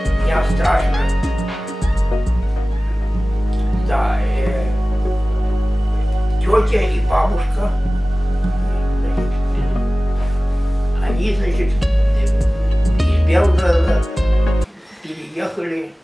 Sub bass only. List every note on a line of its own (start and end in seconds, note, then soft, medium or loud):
0.05 1.20 F#1 loud
1.82 2.24 F#1 loud
2.27 2.39 A#1 loud
2.41 7.09 G#1 medium
7.11 11.79 F#1 medium
11.82 12.97 G#1 loud
13.00 13.41 D#2 medium
13.44 13.85 C#2 loud
13.88 14.01 G#1 loud
14.17 14.64 G#1 loud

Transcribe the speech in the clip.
мне страшно, да, э, тетя и бабушка, значит, угу. они, значит, из Белгорода переехали